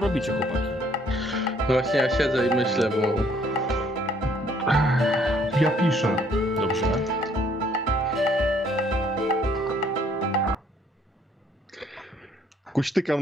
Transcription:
0.01 nylon-string guitar F2, charango A4 C5 F5, pan flute C5, bombo low
0.27 nylon-string guitar A3 C4 F4, charango A4 C5 F5
0.42 charango C5 F5, bombo rim
0.53 nylon-string guitar A3 C4 F4, charango A4 C5 F5, bombo low
0.80 nylon-string guitar C3, charango A4 C5 F5
0.94 charango C5 F5, bombo rim
1.06 nylon-string guitar A3 C4 F4, charango A4 C5 F5, bombo low
1.32 nylon-string guitar A3 C4 F4, charango A4 C5 F5, bombo rim
1.46 charango C5 F5, bombo rim
1.58 nylon-string guitar C3, charango E4 G4 C5 E5 G5, bombo low
1.84 nylon-string guitar G3 C4 E4, charango E4 C5 E5 G5, pan flute D5
1.98 charango E4 C5 G5, bombo rim
2.10 nylon-string guitar G3 C4 E4, charango E4 C5 E5 G5, bombo low
2.37 nylon-string guitar G2, charango E4 C5 E5 G5, pan flute C5, bombo rim
2.50 charango E4 C5 G5, bombo rim
2.64 nylon-string guitar G3 C4 E4, charango E4 G4 C5 E5 G5
2.78 bombo rim
2.90 nylon-string guitar G3 C4 E4, charango E4 C5 E5 G5, pan flute A4
3.03 charango E4 C5 G5, bombo rim
3.16 nylon-string guitar C3, charango E4 C5 E5 G5, pan flute G4, bombo low
3.30 bombo rim
3.43 nylon-string guitar G3 C4 E4, charango E4 C5 E5 G5
3.55 charango E4 C5 G5, bombo rim
3.69 nylon-string guitar G3 C4 E4, charango E4 G4 C5 E5 G5, bombo low
3.96 nylon-string guitar G2, charango E4 C5 E5 G5, bombo rim
4.08 charango E4 C5 G5, bombo rim
4.21 nylon-string guitar G3 C4 E4 E5, charango E4 C5 E5 G5, bombo low
4.36 bombo rim
4.47 nylon-string guitar G3 C4 E4 D5, charango E4 C5 E5 G5
4.61 charango E4 C5 G5
4.74 nylon-string guitar A2, charango E4 A4 C5 E5 A5, bombo low
4.87 bombo rim
4.99 nylon-string guitar A3 C4 E4, charango E4 A4 E5 A5, pan flute D5
5.13 charango E4 A4 A5, bombo rim
5.25 nylon-string guitar A3 C4 E4, charango E4 A4 E5 A5, bombo low
5.52 nylon-string guitar E2, charango E4 A4 E5 A5, pan flute C5, bombo rim
5.65 charango E4 A4 A5, bombo rim
5.78 nylon-string guitar A3 C4 E4, charango E4 A4 C5 E5 A5
5.92 bombo rim
6.03 nylon-string guitar A3 C4 E4, charango E4 A4 E5 A5
6.17 charango E4 A4 A5, bombo rim
6.30 nylon-string guitar A2, charango E4 A4 E5 A5, pan flute A4, bombo low
6.56 nylon-string guitar A3 C4 E4, charango E4 A4 E5 A5
6.69 charango E4 A4 A5, bombo rim
6.82 nylon-string guitar A3 C4 E4, charango E4 A4 C5 E5 A5, bombo rim, bombo low
6.97 bombo rim
7.08 nylon-string guitar E2, charango E4 A4 E5 A5
7.21 charango E4 A4 A5, bombo rim
7.34 nylon-string guitar A3 C4 E4, charango E4 A4 E5 A5, bombo low
7.60 nylon-string guitar A3 C4 E4, charango E4 A4 E5 A5
7.74 charango E4 A4 A5, bombo rim
7.86 nylon-string guitar C3, charango E4 G4 C5 E5 G5, bombo low
8.01 bombo rim
8.12 nylon-string guitar G3 C4 E4, charango E4 C5 E5 G5
8.16 pan flute D5
8.25 charango E4 C5 G5, bombo rim
8.38 nylon-string guitar G3 C4 E4, charango E4 C5 E5 G5, bombo low
8.64 nylon-string guitar G2, charango E4 C5 E5 G5, pan flute C5, bombo rim
8.77 charango E4 C5 G5, bombo rim
8.91 nylon-string guitar G3 C4 E4, charango E4 G4 C5 E5 G5, bombo low
9.04 bombo rim
9.17 nylon-string guitar G3 C4 E4, charango E4 C5 E5 G5, pan flute A4
9.29 charango E4 C5 G5, bombo rim
9.43 nylon-string guitar C3, charango E4 C5 E5 G5, pan flute G4, bombo low
9.57 bombo rim
9.68 nylon-string guitar G3 C4 E4, charango E4 C5 E5 G5
9.82 charango E4 C5 G5, bombo rim
9.95 nylon-string guitar G3 C4 E4, charango E4 G4 C5 E5 G5
10.21 nylon-string guitar G2, charango E4 C5 E5 G5, bombo rim
10.34 charango E4 C5 G5, bombo rim
10.46 nylon-string guitar G3 C4 E4, charango E4 C5 E5 G5, bombo low

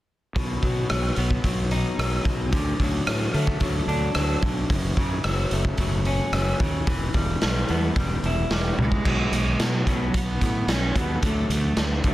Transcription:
0.35 fingered electric bass B1, clean electric guitar B2, kick, open hi-hat
0.62 fingered electric bass B2, clean electric guitar F#3, kick, open hi-hat
0.90 fingered electric bass B1, clean electric guitar F#3, cross-stick, open hi-hat
1.16 fingered electric bass B1, clean electric guitar B3, open hi-hat
1.31 kick
1.44 fingered electric bass B1, clean electric guitar F#3, kick, open hi-hat
1.71 clean electric guitar D#4, open hi-hat
1.99 fingered electric bass B1, clean electric guitar F#3, cross-stick, open hi-hat
2.25 fingered electric bass B1, clean electric guitar B2, kick, open hi-hat
2.52 fingered electric bass D2, clean electric guitar D3, kick, open hi-hat
2.79 fingered electric bass D2, clean electric guitar F#3, kick, open hi-hat
3.07 fingered electric bass A2, clean electric guitar F#3, cross-stick, open hi-hat
3.34 fingered electric bass D3, clean electric guitar A3, open hi-hat
3.47 kick
3.60 fingered electric bass D2, clean electric guitar F#3, kick, open hi-hat
3.87 fingered electric bass D2, clean electric guitar D4, open hi-hat
4.15 fingered electric bass D2, clean electric guitar F#3, cross-stick, open hi-hat
4.42 fingered electric bass B1, clean electric guitar D3, kick, open hi-hat
4.70 fingered electric bass F#1, clean electric guitar F#2, kick, open hi-hat
4.97 fingered electric bass F#2, clean electric guitar C#3, kick, open hi-hat
5.24 fingered electric bass F#1, clean electric guitar F#3, cross-stick, open hi-hat
5.51 fingered electric bass F#1, clean electric guitar A3, open hi-hat
5.65 kick
5.77 fingered electric bass F#1, clean electric guitar F#3, kick, open hi-hat
6.05 clean electric guitar C#4, open hi-hat
6.32 fingered electric bass F#1, clean electric guitar F#3, cross-stick, open hi-hat
6.60 fingered electric bass D#2, clean electric guitar C#3, kick, open hi-hat
6.87 fingered electric bass E1, clean electric guitar E3, kick, open hi-hat
7.14 fingered electric bass E1, clean electric guitar G3, kick, open hi-hat
7.42 fingered electric bass B1, clean electric guitar G3, snare, open hi-hat
7.68 fingered electric bass E2, clean electric guitar B3, open hi-hat
7.96 fingered electric bass E1, clean electric guitar G3, kick, open hi-hat
8.23 fingered electric bass E1, clean electric guitar E4, open hi-hat
8.50 fingered electric bass E1, clean electric guitar G3, snare, open hi-hat
8.78 fingered electric bass C#2, clean electric guitar E3, high tom
8.82 cello G#3
8.92 kick
9.05 fingered electric bass B1, clean electric guitar B2 F#3 B3, kick, crash
9.32 fingered electric bass B1, clean electric guitar B2 F#3, closed hi-hat
9.59 fingered electric bass B2, clean electric guitar B2 F#3, snare, closed hi-hat
9.65 cello F#3
9.87 fingered electric bass B1, clean electric guitar B2 F#3 B3, kick, closed hi-hat
10.14 fingered electric bass B1, clean electric guitar B2 F#3, cello B3, kick, closed hi-hat
10.41 fingered electric bass A2, clean electric guitar B2 F#3, kick, closed hi-hat
10.67 fingered electric bass B1, clean electric guitar B2, cello C#4, snare, closed hi-hat
10.72 clean electric guitar F#3
10.95 fingered electric bass D#2, clean electric guitar B2 F#3 B3, cello B3, kick, closed hi-hat
11.23 fingered electric bass D2, clean electric guitar D3 F#3 A3, cello A3, kick, closed hi-hat
11.49 fingered electric bass D2, clean electric guitar D3 F#3, cello A3, closed hi-hat
11.77 fingered electric bass D2, clean electric guitar D3 F#3, snare, closed hi-hat
12.04 fingered electric bass D2, clean electric guitar D3 F#3 A3, cello F#3, kick, closed hi-hat

